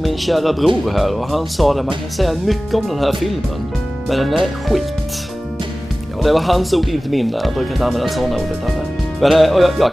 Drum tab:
CC |----------------|----------------|------------x---|x---------------|
HH |x-x-x-x-x-x-x-o-|xxx-x-x-x-x-x-ox|x-x-x-x-x-x-----|--xx-xxxxxxx-xox|
SD |----o----o--o---|----o-------o---|----o-----------|----o-------o---|
BD |o-----o---o---o-|o-----o-o-----o-|o-----o-o-o-o---|o-o-----o-o-----|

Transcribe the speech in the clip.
min kära bror här och han sa att man kan säga mycket om den här filmen. Men den är skit. Ja. Det var hans ord, inte mina. Jag brukar inte använda sådana ord. Utan, eh, men eh, jag, jag